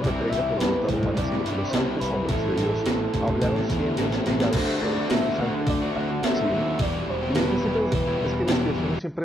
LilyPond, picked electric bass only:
\new Staff \with { instrumentName = "Picked electric bass" } { \clef bass \time 4/4 \key d \mixolydian \tempo 4 = 107 c,8 c,8 c,8 a,8 c,8 g,8 c,8 c,8 | a,,8 a,,8 a,,8 g,8 a,,8 e,8 a,,8 a,,8 | d,8 d,8 d,8 d,8 d,8 d,8 d,8 dis,8 | e,,8 e,,8 e,,8 e,,8 e,,8 e,,8 e,,8 e,,8 | }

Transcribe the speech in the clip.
fue traída por voluntad humana, sino que los santos hombres de Dios hablaron siendo inspirados por el Espíritu Santo. ¿Sí? Y lo interesante es, es que la inspiración no siempre